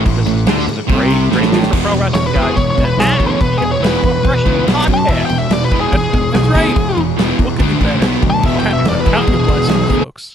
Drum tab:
CC |x-x-x-x-x-x-----|x-x-x-x-x-x-x-x-|x-x-x-x-x-x-x-x-|x-x-x-x-x-x-x-x-|
SD |----o-------oooo|----o-------o---|----o-------o---|----o-------oo--|
BD |o-------o-------|o-----o-o-o---o-|o-----o-o-o---o-|o-----o-o-o---o-|

CC |x-x-x-x-x-x-x-x-|x-x-x-x-x-x-x-x-|
SD |----o-------oo--|----o-------oo--|
BD |o-----o-o-o---o-|o-----o-o-o---o-|